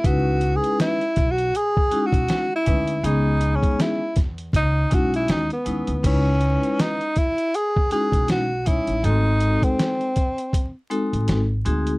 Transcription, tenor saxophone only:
0.06 0.58 F#4 loud
0.56 0.80 G#4 loud
0.81 1.32 E4 loud
1.31 1.58 F#4 loud
1.56 2.08 G#4 loud
2.06 2.55 F#4 loud
2.56 3.07 E4 loud
3.06 3.57 D#4 medium
3.56 3.83 C#4 medium
3.81 4.18 E4 medium
4.56 4.95 D#4 loud
4.94 5.14 F#4 loud
5.16 5.33 E4 loud
5.31 5.51 D#4 medium
5.53 6.02 B3 medium
6.06 6.83 C#4 medium
6.81 7.19 D#4 medium
7.18 7.57 E4 medium
7.55 7.92 G#4 loud
7.92 8.27 G#4 loud
8.31 8.69 F#4 loud
8.67 9.06 E4 medium
9.04 9.65 D#4 loud
9.64 10.76 C4 medium

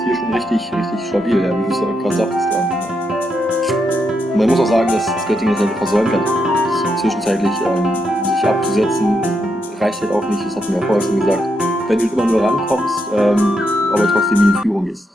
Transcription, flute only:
0.00 0.36 A5 loud
0.34 0.72 F5 medium
0.73 0.94 F5 medium
0.93 1.92 E5 medium
2.32 2.74 G5 medium
2.72 3.13 F5 medium
3.11 3.29 D5 medium
3.30 3.72 C5 medium
3.70 4.10 D5 medium
4.29 4.35 E5 medium
4.49 4.89 F5 loud
4.88 5.09 G5 loud
5.08 5.48 A5 medium
6.09 6.30 A5 loud
6.28 6.49 C6 loud
6.48 6.67 A#5 loud
6.68 6.89 C6 medium
6.88 7.08 A5 medium
7.07 7.47 F5 medium
7.07 7.11 G5 medium
7.46 7.67 A5 loud
7.65 8.05 F5 medium
8.05 8.23 G5 medium
8.24 8.61 G5 medium
8.84 9.05 A5 medium
9.03 9.24 G5 medium
9.23 9.43 F5 medium
11.20 11.40 A5 medium
11.38 11.57 G5 medium
11.58 11.77 C6 loud
12.40 12.60 C6 medium
12.58 12.80 A5 medium
12.78 12.98 C6 medium
13.39 13.56 D6 medium
13.58 13.94 E6 loud
13.58 13.63 G6 medium
13.98 14.33 F6 loud
14.36 14.58 F6 medium
14.56 14.63 D6 loud

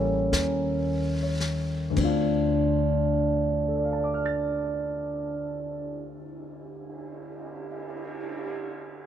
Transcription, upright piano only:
0.00 1.97 G3 soft
0.00 1.98 A#3 soft
0.00 1.98 C#4 soft
0.00 1.99 E4 soft
0.00 1.99 A4 soft
0.33 1.65 A#4 soft
1.23 2.42 C#5 soft
1.90 6.11 D2 soft
1.90 6.15 D3 soft
1.97 6.18 C4 soft
1.97 6.21 D4 soft
2.04 6.24 F4 soft
3.68 7.85 A4 soft
3.76 7.92 D5 soft
3.84 8.01 F5 soft
3.93 8.09 A5 soft
4.04 8.21 D6 soft
4.14 8.31 F6 soft
4.26 8.42 A6 soft

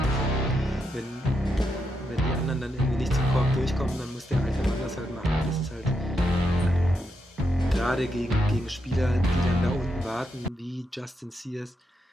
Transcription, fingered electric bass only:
0.04 0.46 C1 loud
0.49 0.78 C1 medium
1.26 1.55 C1 medium
2.18 2.33 D#1 loud
2.80 3.09 C1 medium
3.11 3.53 C1 medium
3.57 3.86 C1 medium
4.34 4.63 C1 medium
5.25 5.40 D#1 loud
5.86 6.15 C1 medium
6.18 6.60 F1 loud
6.63 6.92 F1 medium
7.40 7.69 F1 medium
8.32 8.47 G#1 loud
8.94 9.23 F1 medium
9.24 9.66 F1 medium
9.71 9.99 F1 medium

